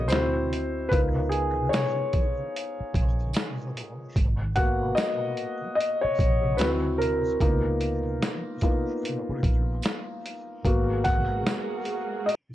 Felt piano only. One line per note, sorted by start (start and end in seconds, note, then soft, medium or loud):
0.00 0.13 A#3 soft
0.00 0.12 B3 soft
0.00 0.12 F#4 medium
0.00 0.12 B4 medium
0.00 0.12 C#5 loud
0.00 0.12 D#5 loud
0.08 0.88 C4 medium
0.08 0.88 E4 soft
0.08 0.88 F#4 medium
0.08 0.86 C5 loud
0.89 4.12 B3 medium
0.89 4.12 D#4 medium
0.89 4.12 F4 medium
0.89 4.12 A#4 medium
0.89 0.98 B4 loud
1.30 1.39 G#4 medium
1.69 3.70 C#5 medium
4.56 5.14 A#3 medium
4.56 5.15 B3 soft
4.56 5.15 F#4 medium
4.56 4.65 F#5 loud
4.95 5.73 D#5 loud
5.75 5.81 D#5 medium
6.01 6.60 C#5 medium
6.57 7.36 C4 medium
6.57 7.37 E4 soft
6.57 7.37 F#4 medium
6.57 6.66 B4 medium
6.98 7.76 A#4 medium
7.41 7.99 A#3 medium
7.41 7.99 B3 medium
7.41 7.99 D#4 soft
7.41 7.99 F4 medium
8.62 8.99 A#3 soft
8.62 8.99 B3 soft
8.62 8.99 D#4 soft
8.62 8.99 F4 medium
10.65 12.35 A#3 medium
10.65 12.35 B3 soft
10.65 12.35 F#4 medium
11.04 11.82 F#5 loud
12.26 12.35 D#5 medium